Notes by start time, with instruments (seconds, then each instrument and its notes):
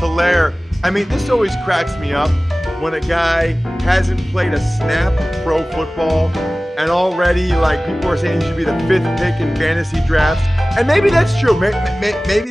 Already playing: upright bass D2, upright piano D5 F5 B5
0.19 upright piano G#3 B3 D4 F4, ride
0.33 upright bass E2, kick, ride
0.71 upright bass G#2, hi-hat pedal
0.85 snare
0.97 snare
1.10 upright bass A2, upright piano G3 B3 C4 D4, kick, crash
1.34 muted upright bass stroke
1.48 upright bass B2, upright piano F#5, kick, hi-hat pedal, ride
1.73 upright piano G4 C5 E5
1.87 upright bass G2, kick, ride
1.99 upright bass E2
2.12 upright bass C2, upright piano G3 B3 C4 D4
2.25 upright bass E2, kick, hi-hat pedal, ride
2.50 upright piano D5, ride
2.63 upright bass D2, upright piano F4 F#4 A#4, kick, ride
3.02 upright bass C2, kick, hi-hat pedal, ride
3.27 ride
3.41 upright bass A#1, kick, ride
3.65 upright piano F#3 A#3 C4 F4, muted upright bass stroke
3.79 upright bass F1, kick, hi-hat pedal, ride
4.04 ride
4.18 upright bass G1, kick, ride
4.42 upright piano F#3 A3 B3 D4
4.55 upright bass A1, upright piano F#5, kick, hi-hat pedal, ride
4.80 upright piano F#3 A3 B3 E4 A4 B4 E5, ride
4.95 upright bass B1, kick, ride
5.07 upright bass G1
5.17 upright bass F#1, upright piano F#4 B4 D5, snare
5.33 upright bass C2, kick, hi-hat pedal, ride
5.55 upright piano E5, muted upright bass stroke, ride
5.70 upright bass D2, upright piano A4 C5 F5, kick, ride
5.96 upright piano F3 A3 C4 E4, muted upright bass stroke
6.10 upright bass F2, kick, hi-hat pedal, ride
6.33 upright piano G2 F3 A3 B3 D4 B4 D5 G5, muted upright bass stroke, snare, ride
6.87 upright piano F5, kick, hi-hat pedal, ride
7.11 upright piano E5 A5, ride
7.25 upright bass C2, kick, ride
7.50 upright piano B4 E5 G5, kick, crash
7.64 upright bass E2, hi-hat pedal
7.88 upright piano E3 G3 B3 D4
8.02 upright bass G2, upright piano G4 B4 E5, kick, ride
8.26 upright piano E3 G3 B3 D4 D5
8.41 upright bass C2, upright piano E5, kick, hi-hat pedal, ride
8.65 upright piano E3 F3 G3 A#3 A#4 D5 F5
8.79 upright bass A#1, kick, ride
9.05 upright piano A#4 D5 G5
9.17 upright bass A1, kick, hi-hat pedal, ride
9.41 upright piano E3 G3 A#3 D4
9.56 upright bass G1, kick, ride
9.94 upright bass E1, upright piano F5, kick, hi-hat pedal, ride
10.18 upright piano C5 E5 A5, kick, crash
10.32 upright bass F1
10.58 upright piano C5 E5 G5
10.71 upright bass G1, kick, hi-hat pedal, ride
10.95 upright piano E3 G3 A3 C4, muted upright bass stroke
11.09 upright bass A1, upright piano A4 C5 E5, kick, ride
11.34 upright piano F5
11.47 upright bass B1, upright piano A5, kick, hi-hat pedal, ride
11.72 upright piano A4 C5 F#5, ride
11.86 upright bass F#2, kick, ride
12.11 upright piano A4 D5, muted upright bass stroke
12.24 upright bass E2, kick, hi-hat pedal, ride